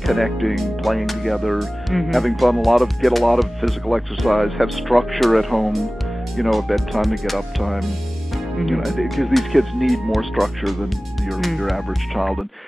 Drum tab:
HH |x---x---x---x---x---xxxxx---x---|x---x---x---x---x---xxxxx---o---|x---x---x---x---x---xxxxx---x---|
CP |--------x---------------x-------|--------x---------------x-------|--------x---------------x-------|
SD |------r-----------r-------------|------------------r-------------|------r-----------r-------------|
BD |o-------------o-----o-o---o-o---|o-------------o-----o-o---o-----|o-------------o-----o-o---o-o---|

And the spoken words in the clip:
connecting, playing together, mm-hmm. having fun. A lot of get a lot of physical exercise, have structure at home. You know, a bedtime and get up time. Mm-hmm. You know, because these kids need more structure than your Mm. your average child, and